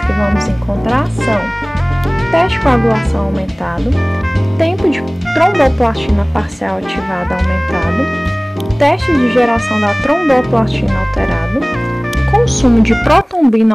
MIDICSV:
0, 0, Header, 1, 6, 480
1, 0, Start_track
1, 0, Tempo, 433839
1, 22, Time_signature, 3, 2, 24, 8
1, 14619, End_track
2, 0, Start_track
2, 0, Title_t, "Muted trumpet"
2, 0, Program_c, 0, 59
2, 72, Note_on_c, 0, 66, 109
2, 367, Note_off_c, 0, 66, 0
2, 385, Note_on_c, 0, 62, 102
2, 468, Note_off_c, 0, 62, 0
2, 1339, Note_on_c, 0, 72, 109
2, 1508, Note_on_c, 0, 70, 100
2, 1524, Note_off_c, 0, 72, 0
2, 1828, Note_on_c, 0, 62, 88
2, 1845, Note_off_c, 0, 70, 0
2, 1995, Note_on_c, 0, 65, 94
2, 2011, Note_off_c, 0, 62, 0
2, 2298, Note_on_c, 0, 69, 107
2, 2314, Note_off_c, 0, 65, 0
2, 2452, Note_on_c, 0, 70, 104
2, 2469, Note_off_c, 0, 69, 0
2, 2758, Note_off_c, 0, 70, 0
2, 2768, Note_on_c, 0, 69, 104
2, 2946, Note_on_c, 0, 67, 92
2, 2963, Note_off_c, 0, 69, 0
2, 3245, Note_off_c, 0, 67, 0
2, 3253, Note_on_c, 0, 64, 110
2, 3340, Note_off_c, 0, 64, 0
2, 4384, Note_on_c, 0, 74, 86
2, 4663, Note_off_c, 0, 74, 0
2, 4682, Note_on_c, 0, 72, 100
2, 4823, Note_off_c, 0, 72, 0
2, 5817, Note_on_c, 0, 77, 113
2, 6099, Note_off_c, 0, 77, 0
2, 6130, Note_on_c, 0, 75, 104
2, 6218, Note_off_c, 0, 75, 0
2, 7572, Note_on_c, 0, 67, 92
2, 7741, Note_on_c, 0, 69, 86
2, 7758, Note_off_c, 0, 67, 0
2, 8049, Note_on_c, 0, 71, 93
2, 8066, Note_off_c, 0, 69, 0
2, 8243, Note_on_c, 0, 72, 93
2, 8260, Note_off_c, 0, 71, 0
2, 8533, Note_off_c, 0, 72, 0
2, 8542, Note_on_c, 0, 74, 106
2, 8715, Note_on_c, 0, 75, 92
2, 8731, Note_off_c, 0, 74, 0
2, 9489, Note_off_c, 0, 75, 0
2, 9974, Note_on_c, 0, 72, 104
2, 10155, Note_on_c, 0, 74, 95
2, 10171, Note_off_c, 0, 72, 0
2, 10627, Note_on_c, 0, 75, 115
2, 10644, Note_off_c, 0, 74, 0
2, 10922, Note_off_c, 0, 75, 0
2, 10928, Note_on_c, 0, 74, 109
2, 11111, Note_on_c, 0, 75, 101
2, 11128, Note_off_c, 0, 74, 0
2, 11566, Note_off_c, 0, 75, 0
2, 12056, Note_on_c, 0, 72, 95
2, 12337, Note_off_c, 0, 72, 0
2, 12359, Note_on_c, 0, 74, 94
2, 12796, Note_off_c, 0, 74, 0
2, 12853, Note_on_c, 0, 75, 115
2, 13000, Note_on_c, 0, 72, 93
2, 13017, Note_off_c, 0, 75, 0
2, 13310, Note_off_c, 0, 72, 0
2, 13315, Note_on_c, 0, 74, 97
2, 13754, Note_off_c, 0, 74, 0
2, 14281, Note_on_c, 0, 77, 109
2, 14438, Note_on_c, 0, 79, 95
2, 14454, Note_off_c, 0, 77, 0
2, 14619, Note_off_c, 0, 79, 0
2, 14619, End_track
3, 0, Start_track
3, 0, Title_t, "Grand piano"
3, 0, Program_c, 1, 0
3, 349, Note_on_c, 1, 51, 70
3, 353, Note_on_c, 1, 57, 62
3, 353, Note_on_c, 1, 60, 66
3, 360, Note_on_c, 1, 62, 66
3, 367, Note_on_c, 1, 66, 80
3, 490, Note_off_c, 1, 51, 0
3, 492, Note_off_c, 1, 57, 0
3, 492, Note_off_c, 1, 60, 0
3, 496, Note_off_c, 1, 62, 0
3, 499, Note_off_c, 1, 66, 0
3, 820, Note_on_c, 1, 60, 70
3, 821, Note_on_c, 1, 51, 74
3, 821, Note_on_c, 1, 57, 73
3, 831, Note_on_c, 1, 62, 66
3, 838, Note_on_c, 1, 66, 82
3, 966, Note_off_c, 1, 51, 0
3, 966, Note_off_c, 1, 57, 0
3, 966, Note_off_c, 1, 60, 0
3, 971, Note_off_c, 1, 62, 0
3, 975, Note_off_c, 1, 66, 0
3, 1285, Note_on_c, 1, 53, 69
3, 1290, Note_on_c, 1, 58, 62
3, 1291, Note_on_c, 1, 55, 68
3, 1296, Note_on_c, 1, 62, 69
3, 1303, Note_on_c, 1, 67, 85
3, 1438, Note_off_c, 1, 53, 0
3, 1441, Note_off_c, 1, 55, 0
3, 1441, Note_off_c, 1, 58, 0
3, 1444, Note_off_c, 1, 62, 0
3, 1447, Note_off_c, 1, 67, 0
3, 2250, Note_on_c, 1, 53, 65
3, 2255, Note_on_c, 1, 55, 61
3, 2257, Note_on_c, 1, 58, 64
3, 2259, Note_on_c, 1, 62, 60
3, 2267, Note_on_c, 1, 67, 79
3, 2865, Note_off_c, 1, 53, 0
3, 2867, Note_off_c, 1, 55, 0
3, 2869, Note_off_c, 1, 58, 0
3, 2870, Note_off_c, 1, 62, 0
3, 2874, Note_off_c, 1, 67, 0
3, 2898, Note_on_c, 1, 52, 75
3, 2905, Note_on_c, 1, 58, 62
3, 2905, Note_on_c, 1, 62, 60
3, 2911, Note_on_c, 1, 60, 61
3, 2918, Note_on_c, 1, 67, 78
3, 3358, Note_off_c, 1, 58, 0
3, 3361, Note_off_c, 1, 52, 0
3, 3365, Note_off_c, 1, 60, 0
3, 3367, Note_off_c, 1, 62, 0
3, 3375, Note_off_c, 1, 67, 0
3, 3375, Note_on_c, 1, 58, 62
3, 3377, Note_on_c, 1, 52, 70
3, 3381, Note_on_c, 1, 60, 65
3, 3384, Note_on_c, 1, 62, 63
3, 3393, Note_on_c, 1, 70, 74
3, 3667, Note_off_c, 1, 58, 0
3, 3668, Note_off_c, 1, 52, 0
3, 3670, Note_off_c, 1, 60, 0
3, 3672, Note_off_c, 1, 62, 0
3, 3676, Note_off_c, 1, 70, 0
3, 4343, Note_on_c, 1, 53, 70
3, 4349, Note_on_c, 1, 57, 61
3, 4357, Note_on_c, 1, 60, 66
3, 4359, Note_on_c, 1, 63, 64
3, 4361, Note_on_c, 1, 67, 81
3, 4631, Note_off_c, 1, 53, 0
3, 4634, Note_off_c, 1, 57, 0
3, 4638, Note_off_c, 1, 60, 0
3, 4639, Note_off_c, 1, 63, 0
3, 4640, Note_off_c, 1, 67, 0
3, 4809, Note_on_c, 1, 53, 82
3, 4819, Note_on_c, 1, 57, 72
3, 4821, Note_on_c, 1, 60, 77
3, 4821, Note_on_c, 1, 63, 72
3, 4824, Note_on_c, 1, 67, 88
3, 5104, Note_off_c, 1, 53, 0
3, 5109, Note_off_c, 1, 57, 0
3, 5110, Note_off_c, 1, 60, 0
3, 5110, Note_off_c, 1, 63, 0
3, 5112, Note_off_c, 1, 67, 0
3, 5287, Note_on_c, 1, 53, 96
3, 5297, Note_on_c, 1, 57, 78
3, 5299, Note_on_c, 1, 60, 89
3, 5301, Note_on_c, 1, 63, 84
3, 5306, Note_on_c, 1, 67, 100
3, 5583, Note_off_c, 1, 53, 0
3, 5588, Note_off_c, 1, 57, 0
3, 5589, Note_off_c, 1, 60, 0
3, 5590, Note_off_c, 1, 63, 0
3, 5593, Note_off_c, 1, 67, 0
3, 6109, Note_on_c, 1, 53, 83
3, 6112, Note_on_c, 1, 57, 78
3, 6116, Note_on_c, 1, 63, 70
3, 6121, Note_on_c, 1, 67, 96
3, 6122, Note_on_c, 1, 60, 75
3, 6251, Note_off_c, 1, 53, 0
3, 6252, Note_off_c, 1, 57, 0
3, 6254, Note_off_c, 1, 63, 0
3, 6256, Note_off_c, 1, 67, 0
3, 6257, Note_off_c, 1, 60, 0
3, 6578, Note_on_c, 1, 53, 79
3, 6581, Note_on_c, 1, 57, 76
3, 6584, Note_on_c, 1, 60, 79
3, 6587, Note_on_c, 1, 63, 67
3, 6590, Note_on_c, 1, 67, 96
3, 6725, Note_off_c, 1, 53, 0
3, 6726, Note_off_c, 1, 57, 0
3, 6728, Note_off_c, 1, 60, 0
3, 6729, Note_off_c, 1, 63, 0
3, 6731, Note_off_c, 1, 67, 0
3, 7545, Note_on_c, 1, 57, 59
3, 7547, Note_on_c, 1, 53, 72
3, 7554, Note_on_c, 1, 60, 62
3, 7557, Note_on_c, 1, 63, 60
3, 7565, Note_on_c, 1, 67, 76
3, 7688, Note_off_c, 1, 57, 0
3, 7689, Note_off_c, 1, 53, 0
3, 7693, Note_off_c, 1, 60, 0
3, 7694, Note_off_c, 1, 63, 0
3, 7698, Note_off_c, 1, 67, 0
3, 8501, Note_on_c, 1, 57, 68
3, 8504, Note_on_c, 1, 53, 72
3, 8507, Note_on_c, 1, 60, 64
3, 8508, Note_on_c, 1, 63, 67
3, 8510, Note_on_c, 1, 67, 81
3, 9110, Note_off_c, 1, 57, 0
3, 9112, Note_off_c, 1, 53, 0
3, 9113, Note_off_c, 1, 60, 0
3, 9114, Note_off_c, 1, 63, 0
3, 9114, Note_off_c, 1, 67, 0
3, 9465, Note_on_c, 1, 53, 77
3, 9468, Note_on_c, 1, 57, 73
3, 9473, Note_on_c, 1, 60, 70
3, 9478, Note_on_c, 1, 63, 70
3, 9483, Note_on_c, 1, 67, 93
3, 9608, Note_off_c, 1, 53, 0
3, 9610, Note_off_c, 1, 57, 0
3, 9612, Note_off_c, 1, 60, 0
3, 9615, Note_off_c, 1, 63, 0
3, 9617, Note_off_c, 1, 67, 0
3, 10102, Note_on_c, 1, 53, 72
3, 10106, Note_on_c, 1, 57, 64
3, 10114, Note_on_c, 1, 60, 62
3, 10114, Note_on_c, 1, 63, 64
3, 10118, Note_on_c, 1, 67, 79
3, 10390, Note_off_c, 1, 53, 0
3, 10392, Note_off_c, 1, 57, 0
3, 10396, Note_off_c, 1, 60, 0
3, 10396, Note_off_c, 1, 63, 0
3, 10398, Note_off_c, 1, 67, 0
3, 11374, Note_on_c, 1, 53, 90
3, 11382, Note_on_c, 1, 57, 83
3, 11390, Note_on_c, 1, 60, 71
3, 11395, Note_on_c, 1, 63, 79
3, 11396, Note_on_c, 1, 67, 86
3, 11985, Note_off_c, 1, 53, 0
3, 11990, Note_off_c, 1, 57, 0
3, 11994, Note_off_c, 1, 60, 0
3, 11996, Note_off_c, 1, 63, 0
3, 11996, Note_off_c, 1, 67, 0
3, 12350, Note_on_c, 1, 53, 68
3, 12359, Note_on_c, 1, 60, 59
3, 12360, Note_on_c, 1, 57, 60
3, 12364, Note_on_c, 1, 63, 63
3, 12369, Note_on_c, 1, 67, 74
3, 12490, Note_off_c, 1, 53, 0
3, 12494, Note_off_c, 1, 57, 0
3, 12494, Note_off_c, 1, 60, 0
3, 12496, Note_off_c, 1, 63, 0
3, 12499, Note_off_c, 1, 67, 0
3, 12827, Note_on_c, 1, 53, 76
3, 12840, Note_on_c, 1, 60, 65
3, 12841, Note_on_c, 1, 58, 68
3, 12843, Note_on_c, 1, 62, 65
3, 12848, Note_on_c, 1, 65, 85
3, 13431, Note_off_c, 1, 53, 0
3, 13438, Note_off_c, 1, 58, 0
3, 13438, Note_off_c, 1, 60, 0
3, 13439, Note_off_c, 1, 62, 0
3, 13442, Note_off_c, 1, 65, 0
3, 13781, Note_on_c, 1, 53, 80
3, 13781, Note_on_c, 1, 58, 74
3, 13782, Note_on_c, 1, 60, 71
3, 13791, Note_on_c, 1, 62, 70
3, 13795, Note_on_c, 1, 68, 86
3, 14388, Note_off_c, 1, 53, 0
3, 14388, Note_off_c, 1, 58, 0
3, 14388, Note_off_c, 1, 60, 0
3, 14393, Note_off_c, 1, 62, 0
3, 14395, Note_off_c, 1, 68, 0
3, 14619, End_track
4, 0, Start_track
4, 0, Title_t, "Upright bass"
4, 0, Program_c, 2, 32
4, 28, Note_on_c, 2, 38, 91
4, 491, Note_off_c, 2, 38, 0
4, 518, Note_on_c, 2, 34, 102
4, 976, Note_off_c, 2, 34, 0
4, 991, Note_on_c, 2, 33, 104
4, 1453, Note_off_c, 2, 33, 0
4, 1465, Note_on_c, 2, 31, 88
4, 1927, Note_off_c, 2, 31, 0
4, 1934, Note_on_c, 2, 29, 92
4, 2404, Note_off_c, 2, 29, 0
4, 2415, Note_on_c, 2, 34, 96
4, 2885, Note_off_c, 2, 34, 0
4, 2899, Note_on_c, 2, 36, 87
4, 3367, Note_off_c, 2, 36, 0
4, 3378, Note_on_c, 2, 38, 96
4, 3847, Note_off_c, 2, 38, 0
4, 3852, Note_on_c, 2, 40, 104
4, 4005, Note_on_c, 2, 36, 59
4, 4021, Note_off_c, 2, 40, 0
4, 4161, Note_off_c, 2, 36, 0
4, 4167, Note_on_c, 2, 34, 73
4, 4314, Note_off_c, 2, 34, 0
4, 4320, Note_on_c, 2, 41, 98
4, 4797, Note_off_c, 2, 41, 0
4, 4808, Note_on_c, 2, 43, 96
4, 5281, Note_off_c, 2, 43, 0
4, 5299, Note_on_c, 2, 41, 107
4, 5767, Note_off_c, 2, 41, 0
4, 5778, Note_on_c, 2, 45, 94
4, 6246, Note_off_c, 2, 45, 0
4, 6252, Note_on_c, 2, 38, 102
4, 6723, Note_off_c, 2, 38, 0
4, 6735, Note_on_c, 2, 39, 107
4, 7200, Note_off_c, 2, 39, 0
4, 7206, Note_on_c, 2, 41, 90
4, 7512, Note_off_c, 2, 41, 0
4, 7693, Note_on_c, 2, 38, 89
4, 8163, Note_off_c, 2, 38, 0
4, 8186, Note_on_c, 2, 39, 100
4, 8646, Note_off_c, 2, 39, 0
4, 8653, Note_on_c, 2, 41, 87
4, 9123, Note_off_c, 2, 41, 0
4, 9135, Note_on_c, 2, 43, 94
4, 9604, Note_off_c, 2, 43, 0
4, 9617, Note_on_c, 2, 45, 99
4, 10080, Note_off_c, 2, 45, 0
4, 10086, Note_on_c, 2, 41, 93
4, 10391, Note_off_c, 2, 41, 0
4, 10575, Note_on_c, 2, 43, 93
4, 11044, Note_off_c, 2, 43, 0
4, 11059, Note_on_c, 2, 39, 100
4, 11526, Note_off_c, 2, 39, 0
4, 11540, Note_on_c, 2, 36, 84
4, 12006, Note_off_c, 2, 36, 0
4, 12012, Note_on_c, 2, 31, 91
4, 12476, Note_off_c, 2, 31, 0
4, 12482, Note_on_c, 2, 33, 91
4, 12788, Note_off_c, 2, 33, 0
4, 12969, Note_on_c, 2, 34, 91
4, 13427, Note_off_c, 2, 34, 0
4, 13433, Note_on_c, 2, 36, 93
4, 13911, Note_off_c, 2, 36, 0
4, 13918, Note_on_c, 2, 34, 93
4, 14388, Note_off_c, 2, 34, 0
4, 14395, Note_on_c, 2, 35, 88
4, 14619, Note_off_c, 2, 35, 0
4, 14619, End_track
5, 0, Start_track
5, 0, Title_t, "Muted upright bass strokes"
5, 7529, Note_on_c, 9, 29, 39
5, 7640, Note_off_c, 9, 29, 0
5, 10419, Note_on_c, 9, 29, 39
5, 10530, Note_off_c, 9, 29, 0
5, 14619, End_track
6, 0, Start_track
6, 0, Title_t, "Drums"
6, 21, Note_on_c, 9, 51, 70
6, 131, Note_off_c, 9, 51, 0
6, 345, Note_on_c, 9, 36, 56
6, 456, Note_off_c, 9, 36, 0
6, 498, Note_on_c, 9, 51, 67
6, 609, Note_off_c, 9, 51, 0
6, 981, Note_on_c, 9, 44, 56
6, 981, Note_on_c, 9, 51, 78
6, 1091, Note_off_c, 9, 44, 0
6, 1091, Note_off_c, 9, 51, 0
6, 1150, Note_on_c, 9, 38, 32
6, 1260, Note_off_c, 9, 38, 0
6, 1308, Note_on_c, 9, 38, 52
6, 1419, Note_off_c, 9, 38, 0
6, 1468, Note_on_c, 9, 51, 73
6, 1578, Note_off_c, 9, 51, 0
6, 1793, Note_on_c, 9, 38, 42
6, 1904, Note_off_c, 9, 38, 0
6, 1954, Note_on_c, 9, 44, 65
6, 1954, Note_on_c, 9, 51, 83
6, 2064, Note_off_c, 9, 44, 0
6, 2064, Note_off_c, 9, 51, 0
6, 2108, Note_on_c, 9, 38, 32
6, 2219, Note_off_c, 9, 38, 0
6, 2259, Note_on_c, 9, 51, 49
6, 2269, Note_on_c, 9, 38, 48
6, 2370, Note_off_c, 9, 51, 0
6, 2380, Note_off_c, 9, 38, 0
6, 2418, Note_on_c, 9, 44, 74
6, 2418, Note_on_c, 9, 51, 76
6, 2529, Note_off_c, 9, 44, 0
6, 2529, Note_off_c, 9, 51, 0
6, 2738, Note_on_c, 9, 36, 66
6, 2849, Note_off_c, 9, 36, 0
6, 2889, Note_on_c, 9, 51, 74
6, 3000, Note_off_c, 9, 51, 0
6, 3213, Note_on_c, 9, 51, 50
6, 3324, Note_off_c, 9, 51, 0
6, 3372, Note_on_c, 9, 51, 73
6, 3483, Note_off_c, 9, 51, 0
6, 3693, Note_on_c, 9, 38, 54
6, 3804, Note_off_c, 9, 38, 0
6, 3860, Note_on_c, 9, 44, 68
6, 3860, Note_on_c, 9, 51, 82
6, 3971, Note_off_c, 9, 44, 0
6, 3971, Note_off_c, 9, 51, 0
6, 4179, Note_on_c, 9, 51, 52
6, 4181, Note_on_c, 9, 38, 47
6, 4290, Note_off_c, 9, 51, 0
6, 4292, Note_off_c, 9, 38, 0
6, 4337, Note_on_c, 9, 51, 83
6, 4339, Note_on_c, 9, 38, 41
6, 4447, Note_off_c, 9, 51, 0
6, 4450, Note_off_c, 9, 38, 0
6, 4659, Note_on_c, 9, 36, 65
6, 4770, Note_off_c, 9, 36, 0
6, 4816, Note_on_c, 9, 44, 65
6, 4816, Note_on_c, 9, 51, 80
6, 4927, Note_off_c, 9, 44, 0
6, 4927, Note_off_c, 9, 51, 0
6, 5144, Note_on_c, 9, 51, 54
6, 5255, Note_off_c, 9, 51, 0
6, 5291, Note_on_c, 9, 44, 67
6, 5291, Note_on_c, 9, 51, 72
6, 5402, Note_off_c, 9, 44, 0
6, 5402, Note_off_c, 9, 51, 0
6, 5614, Note_on_c, 9, 51, 60
6, 5724, Note_off_c, 9, 51, 0
6, 5765, Note_on_c, 9, 51, 75
6, 5876, Note_off_c, 9, 51, 0
6, 6251, Note_on_c, 9, 44, 60
6, 6251, Note_on_c, 9, 51, 92
6, 6362, Note_off_c, 9, 44, 0
6, 6362, Note_off_c, 9, 51, 0
6, 6575, Note_on_c, 9, 51, 52
6, 6686, Note_off_c, 9, 51, 0
6, 6733, Note_on_c, 9, 51, 75
6, 6844, Note_off_c, 9, 51, 0
6, 7052, Note_on_c, 9, 38, 51
6, 7162, Note_off_c, 9, 38, 0
6, 7213, Note_on_c, 9, 51, 65
6, 7323, Note_off_c, 9, 51, 0
6, 7377, Note_on_c, 9, 38, 27
6, 7488, Note_off_c, 9, 38, 0
6, 7536, Note_on_c, 9, 38, 46
6, 7647, Note_off_c, 9, 38, 0
6, 7688, Note_on_c, 9, 44, 66
6, 7688, Note_on_c, 9, 51, 83
6, 7799, Note_off_c, 9, 44, 0
6, 7799, Note_off_c, 9, 51, 0
6, 8020, Note_on_c, 9, 36, 49
6, 8131, Note_off_c, 9, 36, 0
6, 8170, Note_on_c, 9, 44, 70
6, 8170, Note_on_c, 9, 51, 77
6, 8281, Note_off_c, 9, 44, 0
6, 8281, Note_off_c, 9, 51, 0
6, 8498, Note_on_c, 9, 51, 50
6, 8608, Note_off_c, 9, 51, 0
6, 8653, Note_on_c, 9, 51, 70
6, 8764, Note_off_c, 9, 51, 0
6, 8991, Note_on_c, 9, 38, 34
6, 9101, Note_off_c, 9, 38, 0
6, 9153, Note_on_c, 9, 44, 62
6, 9153, Note_on_c, 9, 51, 78
6, 9264, Note_off_c, 9, 44, 0
6, 9264, Note_off_c, 9, 51, 0
6, 9475, Note_on_c, 9, 51, 47
6, 9586, Note_off_c, 9, 51, 0
6, 9629, Note_on_c, 9, 51, 71
6, 9739, Note_off_c, 9, 51, 0
6, 9953, Note_on_c, 9, 36, 50
6, 10064, Note_off_c, 9, 36, 0
6, 10120, Note_on_c, 9, 51, 67
6, 10230, Note_off_c, 9, 51, 0
6, 10277, Note_on_c, 9, 38, 29
6, 10387, Note_off_c, 9, 38, 0
6, 10442, Note_on_c, 9, 38, 50
6, 10553, Note_off_c, 9, 38, 0
6, 10606, Note_on_c, 9, 44, 73
6, 10606, Note_on_c, 9, 51, 77
6, 10716, Note_off_c, 9, 44, 0
6, 10716, Note_off_c, 9, 51, 0
6, 10915, Note_on_c, 9, 51, 74
6, 11026, Note_off_c, 9, 51, 0
6, 11071, Note_on_c, 9, 44, 62
6, 11182, Note_off_c, 9, 44, 0
6, 11389, Note_on_c, 9, 51, 51
6, 11500, Note_off_c, 9, 51, 0
6, 11550, Note_on_c, 9, 51, 69
6, 11661, Note_off_c, 9, 51, 0
6, 11875, Note_on_c, 9, 38, 51
6, 11986, Note_off_c, 9, 38, 0
6, 12035, Note_on_c, 9, 44, 62
6, 12035, Note_on_c, 9, 51, 77
6, 12146, Note_off_c, 9, 44, 0
6, 12146, Note_off_c, 9, 51, 0
6, 12352, Note_on_c, 9, 36, 50
6, 12361, Note_on_c, 9, 51, 50
6, 12462, Note_off_c, 9, 36, 0
6, 12472, Note_off_c, 9, 51, 0
6, 12514, Note_on_c, 9, 51, 67
6, 12625, Note_off_c, 9, 51, 0
6, 12836, Note_on_c, 9, 38, 54
6, 12946, Note_off_c, 9, 38, 0
6, 12985, Note_on_c, 9, 51, 69
6, 13096, Note_off_c, 9, 51, 0
6, 13459, Note_on_c, 9, 44, 67
6, 13459, Note_on_c, 9, 51, 82
6, 13462, Note_on_c, 9, 38, 43
6, 13570, Note_off_c, 9, 44, 0
6, 13570, Note_off_c, 9, 51, 0
6, 13572, Note_off_c, 9, 38, 0
6, 13784, Note_on_c, 9, 36, 54
6, 13795, Note_on_c, 9, 51, 50
6, 13895, Note_off_c, 9, 36, 0
6, 13905, Note_off_c, 9, 51, 0
6, 13941, Note_on_c, 9, 44, 62
6, 13941, Note_on_c, 9, 51, 82
6, 14052, Note_off_c, 9, 44, 0
6, 14052, Note_off_c, 9, 51, 0
6, 14265, Note_on_c, 9, 51, 51
6, 14376, Note_off_c, 9, 51, 0
6, 14427, Note_on_c, 9, 51, 67
6, 14538, Note_off_c, 9, 51, 0
6, 14619, End_track
0, 0, End_of_file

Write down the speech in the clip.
que vamos encontrar são teste de coagulação aumentado, tempo de tromboplastina parcial ativada aumentado, teste de geração da tromboplastina alterado, consumo de protombina